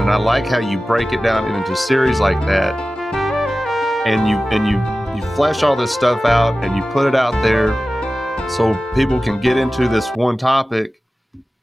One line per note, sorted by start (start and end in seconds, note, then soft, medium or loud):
0.00 0.38 A#1 loud
0.00 0.98 F3 medium
0.00 0.99 A#3 medium
0.00 0.26 D4 medium
0.00 0.99 D4 medium
0.00 0.27 A#4 medium
0.00 0.63 A#4 medium
0.00 0.27 D5 medium
0.00 0.28 F5 medium
0.27 0.47 D4 medium
0.27 0.46 A#4 medium
0.27 0.45 D5 medium
0.27 0.44 F5 medium
0.45 0.62 A#4 soft
0.45 0.61 D5 soft
0.45 0.63 F5 medium
0.62 0.98 D4 medium
0.62 0.98 A#4 medium
0.62 0.99 D5 medium
0.62 0.99 F5 medium
0.83 1.01 F4 medium
0.98 1.45 F1 medium
0.98 1.32 F4 medium
0.98 1.33 A4 medium
0.98 1.21 A4 medium
0.98 1.34 C5 medium
0.98 1.34 F5 medium
1.19 1.36 G4 medium
1.34 1.54 F4 medium
1.34 1.54 A4 medium
1.34 1.55 A4 medium
1.34 1.53 C5 medium
1.34 1.53 F5 medium
1.54 1.70 A4 soft
1.54 1.72 A#4 loud
1.54 1.71 C5 soft
1.54 1.71 F5 medium
1.70 1.90 F4 medium
1.70 1.90 A4 medium
1.70 1.87 C5 loud
1.70 1.89 C5 medium
1.70 1.89 F5 medium
1.88 2.35 A4 medium
1.88 2.06 A4 soft
1.88 2.06 C5 soft
1.88 2.06 F5 soft
2.06 2.52 D2 loud
2.06 2.40 D4 medium
2.06 2.40 A4 medium
2.06 2.41 D5 medium
2.06 2.41 F5 medium
2.33 2.40 G4 medium
2.40 2.60 D4 medium
2.40 2.92 F4 medium
2.40 2.61 A4 medium
2.40 2.61 D5 medium
2.40 2.61 F5 medium
2.62 2.77 A4 soft
2.62 2.77 D5 soft
2.62 2.77 F5 medium
2.78 2.96 D4 medium
2.78 2.97 A4 medium
2.78 2.96 D5 medium
2.78 2.94 F5 medium
2.96 3.11 F4 loud
2.96 3.13 A4 soft
2.96 3.12 D5 soft
2.96 3.12 F5 soft
3.12 3.57 G1 medium
3.12 3.46 D4 medium
3.12 3.33 G4 loud
3.12 3.46 A#4 medium
3.12 3.47 D5 medium
3.12 3.48 G5 medium
3.32 3.48 D5 loud
3.46 3.66 D4 medium
3.46 3.65 A#4 medium
3.46 3.67 C5 loud
3.46 3.65 D5 medium
3.46 3.65 G5 medium
3.66 4.10 A#4 loud
3.66 3.81 A#4 soft
3.66 3.82 D5 soft
3.66 3.82 G5 medium
3.81 4.00 D4 medium
3.81 4.01 A#4 medium
3.81 4.00 D5 medium
3.81 3.98 G5 medium
4.00 4.17 A#4 soft
4.00 4.17 D5 soft
4.00 4.16 G5 soft
4.09 4.44 G4 medium
4.17 4.52 C2 loud
4.17 4.49 E4 medium
4.17 4.50 G4 medium
4.17 4.51 C5 medium
4.17 4.51 E5 medium
4.45 4.54 A4 medium
4.50 4.70 E4 medium
4.50 4.70 G4 medium
4.50 4.71 G4 medium
4.50 4.71 C5 medium
4.50 4.70 E5 medium
4.70 4.85 A#2 medium
4.70 5.04 G4 medium
4.70 4.85 G4 soft
4.70 4.85 C5 soft
4.70 4.87 E5 soft
4.85 5.04 A2 medium
4.85 5.05 E4 soft
4.85 5.06 G4 medium
4.85 5.05 C5 medium
4.85 5.04 E5 medium
5.05 5.21 G2 medium
5.05 5.14 E4 medium
5.05 5.21 G4 soft
5.05 5.20 C5 soft
5.05 5.22 E5 soft
5.21 5.68 F2 medium
5.21 5.57 F4 medium
5.21 5.57 A4 medium
5.21 5.41 A4 medium
5.21 5.57 C5 medium
5.21 5.58 F5 medium
5.41 5.56 G4 medium
5.57 5.76 F4 medium
5.57 5.77 A4 medium
5.57 5.76 A4 medium
5.57 5.76 C5 medium
5.57 5.75 F5 medium
5.76 5.90 A4 soft
5.76 5.96 A#4 medium
5.76 5.91 C5 soft
5.76 5.91 F5 medium
5.91 6.11 F4 medium
5.91 6.11 A4 medium
5.91 6.10 C5 medium
5.91 6.14 C5 medium
5.91 6.09 F5 medium
6.11 6.54 A4 loud
6.11 6.26 A4 soft
6.11 6.27 C5 soft
6.11 6.26 F5 soft
6.26 6.73 A#1 loud
6.26 6.61 D4 medium
6.26 6.62 A#4 medium
6.26 6.62 D5 medium
6.26 6.62 F5 medium
6.55 6.65 G4 medium
6.62 6.81 D4 medium
6.62 7.17 F4 loud
6.62 6.81 A#4 medium
6.62 6.80 D5 medium
6.62 6.80 F5 medium
6.81 6.95 A#4 soft
6.81 6.96 D5 soft
6.81 6.95 F5 medium
6.96 7.32 D4 medium
6.96 7.32 A#4 medium
6.96 7.32 D5 medium
6.96 7.32 F5 medium
7.32 7.55 C2 loud
7.32 7.66 F4 medium
7.32 7.54 A4 loud
7.32 7.67 A4 medium
7.32 7.67 C5 medium
7.32 7.68 F5 medium
7.53 7.67 D5 medium
7.66 8.13 C2 medium
7.66 8.01 E4 medium
7.66 8.01 G4 medium
7.66 7.89 C5 medium
7.66 8.02 C5 medium
7.66 8.02 D5 medium
7.88 8.05 A#4 medium
8.02 8.37 E4 medium
8.02 8.37 G4 medium
8.02 8.38 C5 medium
8.02 8.42 C5 loud
8.02 8.38 D5 medium
8.37 8.73 F2 loud
8.37 8.71 F4 medium
8.37 8.72 A4 medium
8.37 9.30 A4 medium
8.37 8.73 C5 loud
8.37 8.72 F5 medium
8.73 9.08 F4 medium
8.73 9.09 A4 medium
8.73 9.10 C5 medium
8.73 9.09 F5 medium
8.92 9.07 G1 medium
9.09 9.26 A1 medium
9.09 9.29 F4 medium
9.09 9.28 A4 medium
9.09 9.27 C5 medium
9.09 9.26 F5 medium
9.28 9.44 C2 medium
9.28 9.45 A4 soft
9.28 9.45 C5 soft
9.28 9.44 F5 soft
9.45 9.91 C2 loud
9.45 10.15 C3 medium
9.45 10.15 G3 medium
9.45 9.79 E4 medium
9.45 10.15 E4 medium
9.45 9.79 G4 medium
9.45 9.80 C5 medium
9.45 9.80 E5 medium
9.64 10.15 G4 medium
9.80 9.99 E4 medium
9.80 9.99 G4 medium
9.80 9.98 C5 medium
9.80 9.97 E5 medium
9.98 10.13 G4 soft
9.98 10.14 C5 soft
9.98 10.14 E5 medium